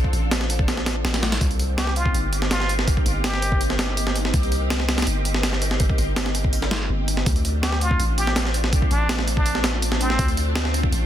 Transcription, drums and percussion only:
0.04 kick
0.13 closed hi-hat
0.31 snare, closed hi-hat
0.41 snare
0.50 closed hi-hat
0.59 kick
0.68 snare, closed hi-hat
0.77 snare
0.86 snare, closed hi-hat
1.05 snare, closed hi-hat
1.14 snare, closed hi-hat
1.23 snare, closed hi-hat
1.32 snare, closed hi-hat
1.41 kick, closed hi-hat
1.51 closed hi-hat
1.59 closed hi-hat
1.78 snare, closed hi-hat
1.87 snare
1.96 closed hi-hat
2.06 kick
2.14 closed hi-hat
2.33 closed hi-hat
2.42 snare
2.51 snare, closed hi-hat
2.60 snare
2.69 closed hi-hat
2.79 snare
2.88 kick, closed hi-hat
2.97 kick
3.06 closed hi-hat
3.24 snare, closed hi-hat
3.34 snare
3.42 closed hi-hat
3.52 kick
3.61 closed hi-hat
3.70 snare
3.79 snare, closed hi-hat
3.97 closed hi-hat
4.07 snare
4.16 closed hi-hat
4.25 snare
4.34 kick, closed hi-hat
4.43 closed hi-hat
4.52 closed hi-hat
4.70 snare, closed hi-hat
4.80 snare
4.89 snare, closed hi-hat
4.98 snare, closed hi-hat
5.02 snare, closed hi-hat
5.07 closed hi-hat
5.25 closed hi-hat
5.34 snare
5.43 snare, closed hi-hat
5.53 snare
5.62 closed hi-hat
5.71 snare
5.80 kick, closed hi-hat
5.90 kick
5.98 closed hi-hat
6.16 snare, closed hi-hat
6.26 snare
6.35 closed hi-hat
6.44 kick
6.53 closed hi-hat
6.62 snare
6.71 snare, closed hi-hat
7.08 closed hi-hat
7.17 snare
7.26 kick, closed hi-hat
7.36 closed hi-hat
7.45 closed hi-hat
7.63 snare, closed hi-hat
7.72 snare
7.81 closed hi-hat
7.91 kick
8.00 closed hi-hat
8.18 closed hi-hat
8.27 snare
8.36 snare, closed hi-hat
8.45 snare
8.54 closed hi-hat
8.64 snare
8.73 kick, closed hi-hat
8.82 kick
8.91 closed hi-hat
9.09 snare, closed hi-hat
9.19 snare
9.28 closed hi-hat
9.37 kick
9.46 closed hi-hat
9.55 snare
9.64 snare, closed hi-hat
9.82 closed hi-hat
9.92 snare
10.01 closed hi-hat
10.10 snare
10.19 kick, closed hi-hat
10.28 closed hi-hat
10.37 closed hi-hat
10.55 snare, closed hi-hat
10.65 snare
10.74 closed hi-hat
10.83 kick
10.92 closed hi-hat

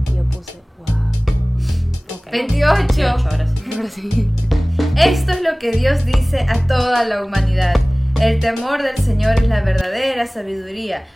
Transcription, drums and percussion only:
0.06 closed hi-hat
0.32 closed hi-hat
0.48 closed hi-hat
0.87 closed hi-hat
1.14 closed hi-hat
1.28 kick, cross-stick, closed hi-hat
1.69 closed hi-hat
1.94 closed hi-hat
2.09 closed hi-hat
2.49 closed hi-hat
2.75 closed hi-hat
2.89 kick, cross-stick, closed hi-hat
3.31 closed hi-hat
3.56 closed hi-hat
3.72 closed hi-hat
4.11 closed hi-hat
4.38 closed hi-hat
4.51 kick, snare
4.79 snare
5.05 snare
5.33 closed hi-hat
5.73 closed hi-hat
6.00 closed hi-hat
6.13 kick, cross-stick, closed hi-hat
6.54 closed hi-hat
6.80 closed hi-hat
6.96 closed hi-hat
7.35 closed hi-hat
7.62 closed hi-hat
7.75 kick, cross-stick, closed hi-hat
8.16 cross-stick, closed hi-hat
8.41 closed hi-hat
8.57 closed hi-hat
8.97 closed hi-hat
9.23 closed hi-hat
9.37 kick, cross-stick, closed hi-hat

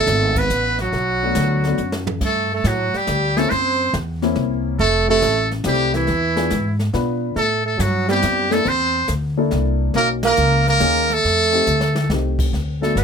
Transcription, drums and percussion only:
0.07 snare, hi-hat pedal
0.36 kick, ride
0.50 hi-hat pedal
0.79 snare
0.93 brush sweep, snare
1.35 snare, hi-hat pedal
1.64 snare
1.78 hi-hat pedal
1.92 snare
2.07 floor tom
2.21 brush sweep, kick, snare, crash
2.64 snare, hi-hat pedal
2.94 snare
3.07 snare, hi-hat pedal
3.37 snare
3.50 brush sweep, snare
3.93 snare, hi-hat pedal
4.22 snare
4.35 snare
4.79 brush sweep, snare
5.22 snare, hi-hat pedal
5.51 snare
5.64 snare, hi-hat pedal
5.94 snare
6.07 brush sweep, snare
6.37 snare
6.50 snare, hi-hat pedal
6.79 snare
6.93 snare
7.36 brush sweep, snare
7.79 snare, hi-hat pedal
8.08 snare
8.22 snare, hi-hat pedal
8.51 snare
8.65 brush sweep, snare
9.08 snare, hi-hat pedal
9.51 snare
9.94 brush sweep, snare
10.23 snare, ride
10.36 hi-hat pedal
10.67 snare
10.80 snare, hi-hat pedal
11.10 snare
11.24 brush sweep, snare
11.66 hi-hat pedal
11.81 snare
11.96 snare
12.10 snare
12.39 kick, crash
12.54 brush sweep, snare
12.83 snare
12.97 snare, hi-hat pedal

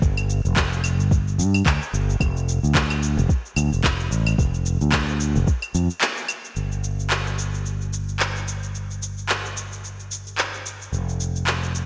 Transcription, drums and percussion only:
0.02 kick, shaker
0.17 claves, shaker
0.30 shaker
0.45 shaker
0.56 kick, clap, shaker
0.73 shaker
0.84 claves, shaker
1.00 shaker
1.11 kick, shaker
1.28 shaker
1.39 shaker
1.54 claves, shaker
1.66 kick, clap, shaker
1.82 shaker
1.94 shaker
2.10 shaker
2.20 kick, claves, shaker
2.37 shaker
2.49 shaker
2.64 shaker
2.75 kick, clap, shaker
2.90 claves, shaker
3.03 shaker
3.19 shaker
3.29 kick, shaker
3.46 shaker
3.56 claves, shaker
3.73 shaker
3.84 kick, clap, shaker
4.00 shaker
4.12 shaker
4.27 claves, shaker
4.38 kick, shaker
4.54 shaker
4.66 shaker
4.81 shaker
4.92 kick, clap, claves, shaker
5.09 shaker
5.20 shaker
5.36 shaker
5.47 kick, shaker
5.62 claves, shaker
5.75 shaker
5.90 shaker
6.01 clap, shaker
6.17 shaker
6.28 claves, shaker
6.45 shaker
6.56 shaker
6.72 shaker
6.84 shaker
7.00 shaker
7.10 clap, shaker
7.27 shaker
7.39 shaker
7.54 shaker
7.66 shaker
7.81 shaker
7.93 shaker
8.09 shaker
8.20 clap, shaker
8.36 shaker
8.48 shaker
8.63 shaker
8.75 shaker
8.91 shaker
9.03 shaker
9.18 shaker
9.29 clap, shaker
9.45 shaker
9.57 shaker
9.73 shaker
9.84 shaker
10.00 shaker
10.11 shaker
10.27 shaker
10.38 clap, shaker
10.54 shaker
10.66 shaker
10.82 shaker
10.93 shaker
11.09 shaker
11.20 shaker
11.36 shaker
11.47 clap, shaker
11.63 shaker
11.75 shaker

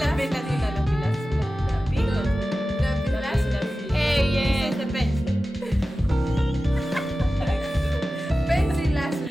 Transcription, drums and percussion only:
0.04 kick, closed hi-hat
0.21 closed hi-hat
0.32 snare, closed hi-hat
0.49 closed hi-hat
0.59 kick, closed hi-hat
0.76 closed hi-hat
0.87 kick, closed hi-hat, high tom
1.03 closed hi-hat, high tom
1.14 closed hi-hat, mid tom
1.32 closed hi-hat, mid tom
1.42 closed hi-hat, mid tom
1.59 closed hi-hat, mid tom
1.69 closed hi-hat, floor tom
1.86 closed hi-hat, floor tom
1.96 kick, closed hi-hat, cowbell
2.14 closed hi-hat
2.24 kick, closed hi-hat
2.42 closed hi-hat
2.51 snare, closed hi-hat, cowbell
2.69 closed hi-hat
2.79 kick, open hi-hat
2.96 closed hi-hat
3.06 kick, closed hi-hat, cowbell
3.24 closed hi-hat
3.34 kick, closed hi-hat
3.51 closed hi-hat
3.61 snare, closed hi-hat, cowbell
3.79 closed hi-hat
3.89 kick, open hi-hat
4.06 closed hi-hat
4.16 kick, closed hi-hat, cowbell
4.34 closed hi-hat
4.45 kick, closed hi-hat
4.62 closed hi-hat
4.72 snare, closed hi-hat, cowbell
4.89 closed hi-hat
5.00 open hi-hat
5.17 closed hi-hat
5.27 closed hi-hat, cowbell
5.44 closed hi-hat
5.55 closed hi-hat
5.72 kick, closed hi-hat
5.82 snare, closed hi-hat, cowbell
5.99 kick, closed hi-hat
6.09 kick, open hi-hat
6.27 closed hi-hat
6.37 kick, closed hi-hat, cowbell
6.54 closed hi-hat
6.64 kick, closed hi-hat
6.82 closed hi-hat
6.92 snare, closed hi-hat, cowbell
7.09 closed hi-hat
7.20 kick, open hi-hat
7.37 closed hi-hat
7.47 kick, closed hi-hat, cowbell
7.64 closed hi-hat
7.75 kick, closed hi-hat
7.92 closed hi-hat
8.02 snare, closed hi-hat, cowbell
8.19 closed hi-hat
8.30 kick, open hi-hat
8.47 closed hi-hat
8.57 kick, closed hi-hat, cowbell
8.74 closed hi-hat
8.85 kick, closed hi-hat
9.02 closed hi-hat
9.12 snare, closed hi-hat, cowbell

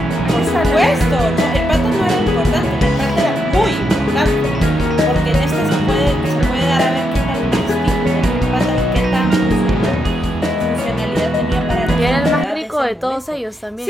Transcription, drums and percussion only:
0.11 snare, closed hi-hat
0.28 snare, closed hi-hat
0.47 closed hi-hat
0.65 kick, closed hi-hat
0.83 closed hi-hat
1.01 kick, closed hi-hat
1.19 kick, closed hi-hat
1.37 snare, closed hi-hat
1.55 kick, closed hi-hat
1.73 kick, snare, closed hi-hat
1.91 snare, closed hi-hat
2.09 snare, closed hi-hat
2.26 kick, snare, closed hi-hat
2.45 kick, closed hi-hat
2.63 closed hi-hat
2.81 kick, crash
2.99 snare, closed hi-hat
3.17 snare, closed hi-hat
3.36 closed hi-hat
3.53 kick, closed hi-hat
3.72 closed hi-hat
3.90 snare, closed hi-hat
4.08 closed hi-hat
4.26 kick, snare, closed hi-hat
4.44 closed hi-hat
4.61 kick, closed hi-hat
4.80 kick, snare, closed hi-hat
4.98 snare, closed hi-hat
5.16 kick, snare, closed hi-hat
5.34 kick, closed hi-hat
5.53 snare, closed hi-hat
5.71 snare, closed hi-hat
5.89 kick, snare, closed hi-hat
6.07 kick, closed hi-hat
6.25 snare, closed hi-hat
6.43 kick, closed hi-hat
6.61 snare, closed hi-hat
6.79 snare, closed hi-hat
6.97 closed hi-hat
7.15 kick, closed hi-hat
7.34 closed hi-hat
7.52 snare, closed hi-hat
7.70 closed hi-hat
7.88 kick, snare, closed hi-hat
8.07 snare, closed hi-hat
8.23 kick, closed hi-hat
8.42 kick, closed hi-hat
8.59 snare, closed hi-hat
8.78 kick, closed hi-hat
8.96 kick, snare, closed hi-hat
9.14 closed hi-hat
9.32 snare, closed hi-hat
9.50 kick, closed hi-hat
9.69 kick, high tom
9.82 snare
9.94 floor tom
10.05 kick, closed hi-hat
10.24 kick, closed hi-hat
10.42 snare, closed hi-hat
10.60 closed hi-hat
10.78 closed hi-hat
10.97 closed hi-hat
11.16 snare, closed hi-hat
11.34 closed hi-hat
11.52 kick, closed hi-hat
11.70 kick, closed hi-hat
11.89 kick, closed hi-hat
12.07 kick, closed hi-hat
12.25 snare, closed hi-hat

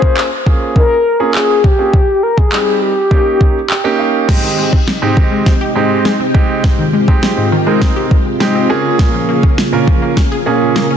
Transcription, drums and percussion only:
0.02 kick
0.17 clap
0.46 kick
0.76 kick
1.35 clap
1.64 kick
1.93 kick
2.38 kick
2.52 clap
3.11 kick
3.41 kick
3.70 clap
4.29 kick, snare, crash
4.73 kick
4.88 snare
5.17 kick
5.46 kick, snare
6.05 snare
6.35 kick
6.64 kick, snare
7.08 kick
7.23 snare
7.82 kick, snare
8.11 kick
8.40 snare
8.99 kick, snare
9.43 kick
9.58 snare
9.88 kick
10.17 kick, snare
10.76 snare

